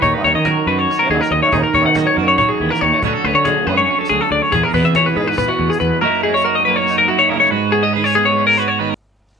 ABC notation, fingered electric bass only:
X:1
M:7/8
L:1/16
Q:1/4=140
K:D#phr
V:1 name="Fingered electric bass" clef=bass
D,, z D,, D,2 z F,,2 z2 D,, z D,, z | D,, z D,, D,2 z F,,2 z2 D,, z D,, z | =D,, z D,, =D,2 z F,,2 z2 D,, z D,, z | E,, z E,, E,2 z G,,2 z2 E,, z E,, z |
z12 z2 | z12 z2 |]